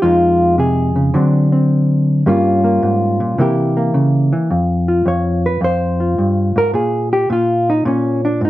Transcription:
0.02 1.14 F2 medium
0.02 1.12 F3 soft
0.02 1.14 G#3 soft
0.02 1.13 D#4 soft
0.02 0.58 F4 medium
0.58 0.95 C3 medium
0.58 2.26 G#4 medium
0.96 1.14 C#3 medium
1.14 2.23 D3 medium
1.14 2.23 F#3 soft
1.14 1.51 C4 medium
1.14 2.24 D4 soft
1.52 2.24 C4 soft
2.26 2.82 G2 medium
2.26 3.36 G3 medium
2.26 2.63 A#3 medium
2.26 3.36 C#4 medium
2.26 3.39 F4 medium
2.64 3.35 A#3 medium
2.83 3.20 G#2 medium
3.20 3.38 A#2 medium
3.38 3.94 C3 medium
3.38 4.31 E3 medium
3.38 3.76 A#3 medium
3.38 4.48 E4 medium
3.38 4.49 G4 medium
3.77 4.48 A#3 medium
3.94 4.31 C#3 medium
4.33 4.50 E3 medium
4.51 5.04 F2 medium
4.88 6.00 F4 soft
5.06 5.60 F2 medium
5.06 5.44 C#5 medium
5.46 5.62 B4 medium
5.61 6.17 F2 medium
5.61 6.56 C5 medium
6.00 7.16 F4 soft
6.18 6.55 G2 medium
6.56 6.73 G#2 soft
6.56 6.74 A#4 loud
6.74 7.29 A#2 medium
6.74 7.12 G#4 medium
7.13 7.30 G4 medium
7.30 7.84 A#2 medium
7.30 7.68 F4 medium
7.70 7.86 D#4 medium
7.85 8.49 A#2 medium
7.85 8.24 C#4 medium
8.25 8.42 D4 medium
8.41 8.49 G#2 medium
8.41 8.49 D#4 medium

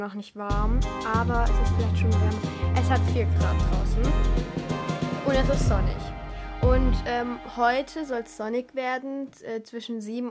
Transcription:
0.50 0.80 F1 loud
0.50 5.62 D#3 medium
0.50 5.62 G#3 medium
0.50 5.65 D#4 medium
0.50 3.06 G4 medium
0.50 kick medium
0.50 snare soft
0.50 closed hi-hat medium
0.50 riser medium
0.50 maracas soft
0.73 5.67 G#3 medium
0.82 1.03 C4 medium
0.82 1.03 D#4 medium
0.82 1.03 G4 medium
0.82 1.03 G#4 medium
0.82 1.03 C5 loud
0.82 maracas medium
1.01 closed hi-hat medium
1.01 maracas medium
1.14 1.31 F2 loud
1.14 kick loud
1.14 snare medium
1.14 closed hi-hat medium
1.14 maracas soft
1.33 1.63 F1 loud
1.33 closed hi-hat medium
1.46 1.67 C4 medium
1.46 1.67 D#4 medium
1.46 1.67 G4 medium
1.46 1.67 G#4 medium
1.46 1.67 C5 medium
1.46 cross-stick soft
1.46 maracas medium
1.66 2.27 F2 medium
1.66 closed hi-hat medium
1.66 maracas medium
1.70 5.66 F5 medium
1.79 kick medium
1.79 snare medium
1.79 closed hi-hat medium
1.79 maracas soft
1.83 5.66 G5 medium
2.12 2.32 C4 loud
2.12 2.32 D#4 medium
2.12 2.32 G4 medium
2.12 2.32 G#4 medium
2.12 2.32 C5 loud
2.12 maracas medium
2.31 closed hi-hat medium
2.31 maracas medium
2.34 closed hi-hat medium
2.41 kick loud
2.41 closed hi-hat soft
2.44 2.64 C4 medium
2.44 2.64 D#4 medium
2.44 2.64 G4 medium
2.44 2.64 G#4 medium
2.44 2.64 C5 loud
2.44 snare medium
2.44 closed hi-hat medium
2.44 closed hi-hat soft
2.44 maracas soft
2.51 closed hi-hat soft
2.56 closed hi-hat soft
2.62 3.28 F2 medium
2.62 2.71 C5 medium
2.62 cross-stick soft
2.76 2.96 C4 medium
2.76 2.96 D#4 medium
2.76 2.96 G4 medium
2.76 2.96 G#4 medium
2.76 2.96 C5 medium
2.76 2.88 C5 medium
2.76 maracas medium
2.95 cross-stick medium
2.95 closed hi-hat medium
2.95 maracas medium
3.08 5.64 F4 medium
3.08 kick loud
3.08 snare medium
3.08 closed hi-hat medium
3.08 maracas soft
3.28 3.56 E2 medium
3.40 3.61 C4 loud
3.40 3.61 D#4 medium
3.40 3.61 G4 medium
3.40 3.61 G#4 medium
3.40 3.61 C5 loud
3.40 3.47 C5 medium
3.40 3.60 D#5 loud
3.40 snare medium
3.40 maracas medium
3.59 4.03 F1 loud
3.59 closed hi-hat medium
3.59 maracas medium
3.72 kick loud
3.72 snare medium
3.72 closed hi-hat medium
3.72 maracas soft
3.91 closed hi-hat medium
4.04 4.35 F1 loud
4.04 4.25 C4 medium
4.04 4.25 D#4 medium
4.04 4.25 G4 medium
4.04 4.25 G#4 medium
4.04 4.25 C5 loud
4.04 4.24 D#5 loud
4.04 snare medium
4.04 maracas loud
4.24 closed hi-hat medium
4.24 maracas medium
4.37 kick loud
4.37 snare loud
4.37 closed hi-hat medium
4.37 maracas soft
4.57 snare medium
4.69 4.90 C4 loud
4.69 4.90 D#4 loud
4.69 4.90 G4 medium
4.69 4.90 G#4 medium
4.69 4.90 C5 loud
4.69 snare medium
4.69 maracas loud
4.89 4.97 F5 medium
4.89 snare medium
4.89 closed hi-hat medium
4.89 maracas medium
5.02 5.22 C4 medium
5.02 5.22 D#4 medium
5.02 5.22 G4 medium
5.02 5.22 G#4 medium
5.02 5.22 C5 loud
5.02 5.14 F5 medium
5.02 kick loud
5.02 snare loud
5.02 closed hi-hat medium
5.02 maracas soft
5.12 snare medium
5.28 snare loud
5.34 5.50 D#1 loud
5.34 5.54 C4 medium
5.34 5.54 D#4 medium
5.34 5.54 G4 medium
5.34 5.54 G#4 medium
5.34 5.54 C5 medium
5.34 snare loud
5.34 snare medium
5.34 maracas medium
5.44 snare loud
5.53 5.64 D#1 loud
5.53 snare loud
5.53 closed hi-hat medium
5.53 maracas medium
5.61 snare loud
5.66 5.87 F1 medium
5.66 5.96 D#3 medium
5.66 5.96 G#3 medium
5.66 5.87 C4 medium
5.66 8.21 D#4 medium
5.66 5.87 D#4 medium
5.66 5.96 G4 medium
5.66 5.87 G4 medium
5.66 5.87 G#4 medium
5.66 5.87 C5 medium
5.66 kick loud
5.66 snare medium
5.66 impact medium
5.77 8.20 G#4 medium
5.87 8.20 F5 medium
5.96 8.20 G5 medium
6.63 6.93 F1 loud
6.63 6.88 C4 medium
6.63 6.88 D#4 medium
6.63 6.88 G4 medium
6.63 6.88 G#4 medium
6.63 6.88 C5 medium
6.63 kick loud
6.63 crash medium

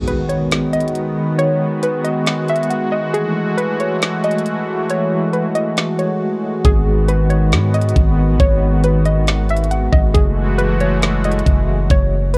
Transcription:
0.00 3.11 D#3 medium
0.00 10.11 G#3 medium
0.00 3.11 B3 medium
0.00 10.11 F#4 medium
0.00 impact medium
0.08 0.28 B4 medium
0.08 closed hi-hat medium
0.29 0.70 C#5 medium
0.29 closed hi-hat medium
0.51 snare loud
0.51 closed hi-hat medium
0.73 1.35 D#5 medium
0.73 closed hi-hat medium
0.81 closed hi-hat medium
0.88 closed hi-hat medium
0.95 closed hi-hat medium
1.39 1.80 C#5 loud
1.39 closed hi-hat medium
1.83 2.04 B4 medium
1.83 closed hi-hat medium
2.04 2.46 D#5 medium
2.04 closed hi-hat medium
2.27 snare loud
2.27 closed hi-hat medium
2.49 2.70 E5 medium
2.49 closed hi-hat medium
2.56 closed hi-hat medium
2.63 closed hi-hat medium
2.70 2.91 F#5 medium
2.70 closed hi-hat medium
2.92 3.13 D#5 medium
3.14 6.61 E3 medium
3.14 6.61 A3 medium
3.14 3.55 G#4 loud
3.14 closed hi-hat medium
3.57 3.79 B4 loud
3.57 closed hi-hat medium
3.80 4.21 C#5 medium
3.80 closed hi-hat medium
4.02 snare loud
4.02 closed hi-hat medium
4.24 4.86 D#5 medium
4.24 closed hi-hat medium
4.31 closed hi-hat medium
4.38 closed hi-hat medium
4.46 closed hi-hat medium
4.90 5.31 C#5 loud
4.90 closed hi-hat medium
5.33 5.54 B4 medium
5.33 closed hi-hat medium
5.55 5.96 D#5 medium
5.55 closed hi-hat medium
5.77 snare loud
5.77 closed hi-hat medium
5.99 6.20 C#5 medium
5.99 closed hi-hat medium
6.65 7.54 G#1 loud
6.65 10.11 D#3 medium
6.65 10.12 B3 medium
6.65 7.06 G#4 loud
6.65 kick loud
6.65 closed hi-hat medium
7.08 7.29 B4 medium
7.08 closed hi-hat medium
7.30 7.71 C#5 medium
7.30 closed hi-hat medium
7.52 7.94 G#2 loud
7.52 snare loud
7.52 closed hi-hat medium
7.74 8.36 D#5 medium
7.74 closed hi-hat medium
7.81 closed hi-hat medium
7.89 closed hi-hat medium
7.96 8.30 G#1 loud
7.96 kick loud
7.96 closed hi-hat medium
8.29 8.39 A1 loud
8.40 9.89 G#1 loud
8.40 8.81 C#5 loud
8.40 kick loud
8.40 closed hi-hat medium
8.84 9.05 B4 medium
8.84 closed hi-hat medium
9.05 9.47 D#5 medium
9.05 closed hi-hat medium
9.27 snare loud
9.27 closed hi-hat medium
9.49 9.71 E5 medium
9.49 closed hi-hat medium
9.57 closed hi-hat medium
9.64 closed hi-hat medium
9.71 9.92 F#5 medium
9.71 closed hi-hat medium
9.93 10.14 G#1 loud
9.93 10.14 D#5 medium
9.93 kick loud
10.14 11.42 F#1 loud
10.14 12.37 E3 medium
10.14 12.37 G#3 medium
10.14 12.37 A3 medium
10.14 12.37 F#4 medium
10.14 10.56 G#4 loud
10.14 kick loud
10.14 closed hi-hat medium
10.58 10.79 B4 loud
10.58 closed hi-hat medium
10.81 11.22 C#5 medium
10.81 closed hi-hat medium
11.03 snare loud
11.03 closed hi-hat medium
11.24 11.86 D#5 medium
11.24 closed hi-hat medium
11.32 closed hi-hat medium
11.39 closed hi-hat medium
11.46 11.88 F#1 loud
11.46 kick loud
11.46 closed hi-hat medium
11.90 12.37 F#1 loud
11.90 12.32 C#5 loud
11.90 kick loud
11.90 closed hi-hat medium
12.34 12.37 B4 medium
12.34 closed hi-hat medium

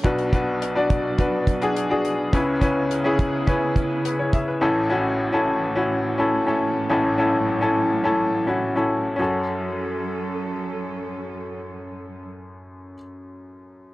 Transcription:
0.04 2.29 B1 medium
0.04 2.30 B2 medium
0.04 2.29 B2 medium
0.04 2.30 F#3 medium
0.04 0.31 D4 medium
0.04 2.31 D4 medium
0.04 0.31 F#4 medium
0.04 0.31 B4 medium
0.04 kick medium
0.04 closed hi-hat medium
0.19 closed hi-hat soft
0.33 0.73 D4 medium
0.33 0.73 F#4 medium
0.33 0.73 B4 medium
0.33 kick medium
0.33 closed hi-hat medium
0.62 closed hi-hat medium
0.75 1.15 D4 medium
0.75 1.16 F#4 medium
0.75 1.16 D5 medium
0.90 kick medium
0.90 closed hi-hat medium
1.18 1.58 D4 medium
1.18 1.59 F#4 medium
1.18 1.59 B4 medium
1.18 kick medium
1.18 closed hi-hat medium
1.47 kick medium
1.47 closed hi-hat medium
1.61 1.88 D4 medium
1.61 1.88 F#4 medium
1.61 1.89 G#4 medium
1.61 closed hi-hat soft
1.77 closed hi-hat medium
1.90 2.30 D4 medium
1.90 2.30 F#4 medium
1.90 2.31 G#4 medium
2.05 closed hi-hat medium
2.33 4.58 C#2 medium
2.33 4.60 C#3 medium
2.33 4.58 C#3 medium
2.33 4.60 B3 medium
2.33 2.59 C#4 medium
2.33 4.60 E4 medium
2.33 2.60 E4 medium
2.33 2.60 B4 medium
2.33 kick medium
2.33 closed hi-hat medium
2.61 3.01 C#4 medium
2.61 3.01 E4 medium
2.61 3.02 B4 medium
2.61 kick medium
2.61 closed hi-hat medium
2.91 closed hi-hat medium
3.04 3.44 C#4 medium
3.04 3.45 E4 medium
3.04 3.45 G#4 medium
3.19 kick medium
3.19 closed hi-hat medium
3.47 3.87 C#4 medium
3.47 3.76 E4 medium
3.47 3.76 B4 medium
3.47 kick medium
3.47 closed hi-hat medium
3.76 kick medium
3.76 closed hi-hat medium
4.05 4.18 B4 soft
4.05 closed hi-hat medium
4.19 4.33 E4 soft
4.19 4.32 C#5 medium
4.33 4.47 G#4 soft
4.33 4.47 E5 medium
4.33 kick medium
4.33 closed hi-hat medium
4.48 4.75 B4 medium
4.61 6.86 A1 medium
4.61 6.86 A2 medium
4.61 9.15 A2 medium
4.61 6.88 E3 medium
4.61 4.88 C#4 medium
4.61 9.15 C#4 medium
4.61 4.88 E4 medium
4.61 4.89 A4 medium
4.90 5.30 C#4 medium
4.90 5.30 E4 medium
4.90 5.31 F#4 medium
5.32 5.73 C#4 medium
5.32 5.73 E4 medium
5.32 5.73 A4 medium
5.75 6.16 C#4 medium
5.75 6.16 E4 medium
5.75 6.16 F#4 medium
6.18 6.45 C#4 medium
6.18 6.45 E4 medium
6.18 6.46 A4 medium
6.47 6.87 C#4 medium
6.47 6.87 E4 medium
6.47 6.88 A4 medium
6.90 9.15 A1 medium
6.90 9.15 A2 medium
6.90 9.17 F#3 soft
6.90 7.16 C#4 medium
6.90 7.17 E4 medium
6.90 7.17 A4 medium
7.18 7.58 C#4 medium
7.18 7.59 E4 medium
7.18 7.59 A4 medium
7.61 8.01 C#4 medium
7.61 8.02 E4 medium
7.61 8.02 A4 medium
8.04 8.44 C#4 medium
8.04 8.45 E4 medium
8.04 8.45 A4 medium
8.47 8.74 C#4 medium
8.47 8.74 E4 medium
8.47 8.75 F#4 medium
8.76 9.15 C#4 medium
8.76 9.16 E4 medium
8.76 9.17 A4 medium
9.16 12.94 F#2 medium
9.16 12.24 F#3 medium
9.16 12.92 C#4 medium
9.16 12.24 C#4 medium
9.16 12.94 F#4 medium
9.16 12.24 A4 medium
9.22 12.95 A4 medium

